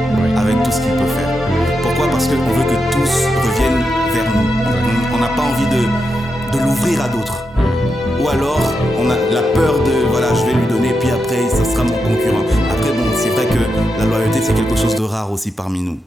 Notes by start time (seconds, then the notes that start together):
Already playing: F1 C4 A4 C5 F5
0.12 A3
0.49 B3
0.60 C4 A4 F5
1.11 D4
1.49 E4
1.60 F4 A4 F5
2.11 C4
2.49 E4
2.59 F4 A4 F5
3.10 G4
3.48 A4
3.58 E1 E4 B4 E5, taiko
4.34 A3, taiko
4.58 B3 B4 E5
5.57 G#3 B4 E5
6.57 B4 E5
7.56 E1 E2 G3 E4 G4 B4, taiko
7.81 E1 E2 G3
8.06 E1 E2 G3 B3
8.31 E1 E2 G3
8.54 E1 E2 G3 E4 A4 E5
8.80 E1 E2 G3 C5
9.05 E1 E2 G3 B3
9.54 E1 E2 G3 E4 B4
9.78 E1 E2 G3
10.03 E1 E2 G3 B3
10.28 E1 E2 G3 A4
10.52 E1 E2 G3 E4 G4 B4
10.78 E1 E2 G3
11.03 E1 E2 G3 B3
11.52 A1 A2 E3 A3 C4 E4 A4 C5, taiko
11.77 A1 A2 E3 A3
12.01 A1 A2 A3 F#4
12.27 A1 A2 E3 A3
12.51 A1 A2 A3 C4 E4 E5, taiko
12.76 A1 A2 E3 A3 D5
13.01 A1 A2 A3 F#4
13.51 A1 A2 A3 C4 E4 C5, taiko
13.75 A1 A2 E3 A3
14.00 A1 A2 A3 E4
14.25 A1 A2 E3 A3 B4
14.49 A1 A2 A3 C4 C5, taiko
14.75 A1 A2 E3 A3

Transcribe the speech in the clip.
Ouais. avec tout ce qu'il peut faire. Pourquoi? Parce qu'on veut que tous reviennent vers nous. On n'a pas envie de, de l'ouvrir à d'autres. Ou alors, on a la peur de, voilà, je vais lui donner, et puis après, ce sera mon concurrent. Après, bon, c'est vrai que la loyauté, c'est quelque chose de rare aussi parmi nous,